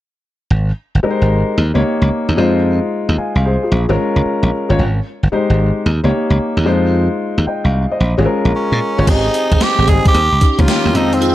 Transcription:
0.50 G#1
0.95 G1
1.03 G#3 D#4 G4 A#4, muted slap bass stroke
1.11 C5
1.22 G#1
1.58 D#2
1.74 C#2 A#3 D#4 G4 C#5
2.02 C#2
2.11 muted slap bass stroke
2.29 D#2
2.37 F2 G#3 D#4 F4 C5
3.09 D#2
3.18 F5 G#5, muted slap bass stroke
3.35 C2 F5
3.45 G#4 C5
3.63 F4 G#4
3.72 A#1
3.89 G#1 G#3 C#4 F4 A#4
4.16 C#2
4.43 A#1
4.69 G1 G#3 C#4 F4 C#5
4.79 G#1
5.23 G1
5.32 G#3 D#4 G4 C5
5.50 G#1
5.86 D#2
6.04 C#2 A#3 D#4 G4 C#5
6.30 C#2
6.39 muted slap bass stroke
6.57 D#2
6.65 F2 G#3 D#4 F4 C5
7.38 D#2
7.47 D#5 G5, muted slap bass stroke
7.64 C2 F5
7.92 C5 D#5
8.00 A#1
8.18 G#1 G#3 C#4 F4 G#4
8.25 A#4
8.45 A#1
8.56 C#4
8.72 A#2
8.98 G1 G#3 C#4 F4 C#5
9.07 G#1 C4 D#4 G4 G#4, kick, closed hi-hat, crash
9.34 closed hi-hat
9.52 G1 C4 G4 G#4, kick, closed hi-hat
9.61 G4, muted slap bass stroke, snare, closed hi-hat
9.78 G#1 C4 G4 G#4
9.87 G3 C4 D#4 G#4, kick, closed hi-hat
10.05 G4, kick, closed hi-hat
10.14 D#2, closed hi-hat
10.32 C#2
10.41 C#4 D#4 G4, kick, closed hi-hat
10.51 G4
10.58 C#2 D#3 A#3 C#4 F4 G4, kick, closed hi-hat
10.68 muted slap bass stroke, snare, closed hi-hat
10.85 D#2
10.94 F2 D#3 G#3 C4 D#4 F4, closed hi-hat
11.13 C4, closed hi-hat
11.21 D#4 F4 G#4, closed hi-hat

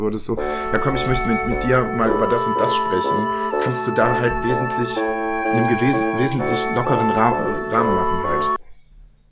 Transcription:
0.37 D2 A3 F#4 A4 F#5
0.91 D2 A3 F#4 A4
1.49 D2 A3 F#4 A4
2.04 C#2 A3 G4 A4 B5
2.55 C#2 A3 G4 A4
3.04 C#2 A3 G4 A4
3.51 D2 A3 F#4 A4 A5
3.99 D2 A3 F#4 A4
4.47 D2 A3 F#4 A4
4.96 A2 A3 E4 C#5 G5
5.44 A2 A3 E4 C#5
5.92 A2 A3 E4 C#5
6.38 D2 A3 F#4 A4 F#5
6.84 D2 A3 F#4 A4 A5
7.31 D2 A3 F#4 A4
7.78 D2 A3 F#4 A4 B5
8.24 D2 A3 F#4 A4 C#6

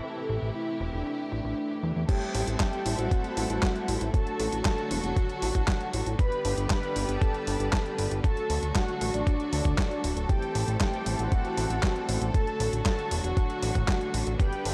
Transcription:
Already playing: C3 E3 A3 E4
0.03 G4 A4, closed hi-hat
0.17 closed hi-hat
0.29 A1, closed hi-hat
0.42 A1, closed hi-hat
0.55 E4, closed hi-hat
0.68 closed hi-hat
0.81 E1, closed hi-hat
0.93 E1 D4, closed hi-hat
1.06 closed hi-hat
1.19 closed hi-hat
1.32 A1, closed hi-hat
1.45 A1, closed hi-hat
1.58 closed hi-hat
1.70 closed hi-hat
1.83 E2, closed hi-hat
1.96 E2, closed hi-hat
2.09 G3 A3 C4 E4 G4 A4 G5, kick, closed hi-hat, crash
2.22 closed hi-hat
2.34 A1, open hi-hat
2.47 A1, closed hi-hat
2.60 G4 G5, kick, snare, clap, closed hi-hat
2.73 closed hi-hat
2.86 A1, open hi-hat
2.98 A1 F#4 F#5, closed hi-hat
3.11 kick, closed hi-hat
3.24 closed hi-hat
3.37 A1, open hi-hat
3.50 A1, closed hi-hat
3.63 kick, snare, clap, closed hi-hat
3.76 closed hi-hat
3.88 A1, open hi-hat
4.01 A1, closed hi-hat
4.14 D3 F#3 F#4 A4 A5, kick, closed hi-hat
4.27 closed hi-hat
4.40 A1, open hi-hat
4.52 A1, closed hi-hat
4.65 A4 A5, kick, snare, clap, closed hi-hat
4.78 closed hi-hat
4.91 E1, open hi-hat
5.04 E1 F#4 F#5, closed hi-hat
5.17 kick, closed hi-hat
5.29 closed hi-hat
5.42 A1, open hi-hat
5.55 A1, kick, closed hi-hat
5.68 kick, snare, clap, closed hi-hat
5.81 closed hi-hat
5.93 A1, open hi-hat
6.06 A1, closed hi-hat
6.19 G3 B3 G4 B4 B5, kick, closed hi-hat
6.32 closed hi-hat
6.45 G1, open hi-hat
6.58 G1, closed hi-hat
6.70 B4 B5, kick, snare, clap, closed hi-hat
6.83 closed hi-hat
6.96 G1, open hi-hat
7.09 G1 A4 A5, closed hi-hat
7.22 kick, closed hi-hat
7.35 closed hi-hat
7.47 G1, open hi-hat
7.60 G1, closed hi-hat
7.73 kick, snare, clap, closed hi-hat
7.86 closed hi-hat
7.99 G1, open hi-hat
8.11 G1, closed hi-hat
8.24 F#3 A3 F#4 A4 A5, kick, closed hi-hat
8.37 closed hi-hat
8.50 D2, open hi-hat
8.63 D2, closed hi-hat
8.75 F#4 F#5, kick, snare, clap, closed hi-hat
8.88 closed hi-hat
9.01 A1, open hi-hat
9.14 A1 D4 D5, closed hi-hat
9.27 kick, closed hi-hat
9.40 closed hi-hat
9.53 D2, open hi-hat
9.65 D2, kick, closed hi-hat
9.78 kick, snare, clap, closed hi-hat
9.91 closed hi-hat
10.04 D1, open hi-hat
10.16 D1, closed hi-hat
10.29 E3 G3 C4 G4 G5, kick, closed hi-hat
10.42 closed hi-hat
10.55 A1, open hi-hat
10.68 A1, closed hi-hat
10.81 G4 G5, kick, snare, clap, closed hi-hat
10.93 closed hi-hat
11.06 A1, open hi-hat
11.19 A1 F#4 F#5, closed hi-hat
11.32 kick, closed hi-hat
11.45 closed hi-hat
11.57 A1, open hi-hat
11.70 A1, closed hi-hat
11.83 kick, snare, clap, closed hi-hat
11.96 closed hi-hat
12.09 A1, open hi-hat
12.22 A1, closed hi-hat
12.34 D3 F#3 F#4 A4 A5, kick, closed hi-hat
12.47 closed hi-hat
12.60 A1, open hi-hat
12.73 A1, closed hi-hat
12.86 A4 A5, kick, snare, clap, closed hi-hat
12.99 closed hi-hat
13.11 E1, open hi-hat
13.24 E1 F#4 F#5, closed hi-hat
13.37 kick, closed hi-hat
13.50 closed hi-hat
13.63 A1, open hi-hat
13.75 A1, kick, closed hi-hat
13.88 kick, snare, clap, closed hi-hat
14.01 closed hi-hat
14.14 A1, open hi-hat
14.27 A1, closed hi-hat
14.39 G3 B3 D4 G4 B4 G5, kick, closed hi-hat
14.53 closed hi-hat
14.65 G1, open hi-hat

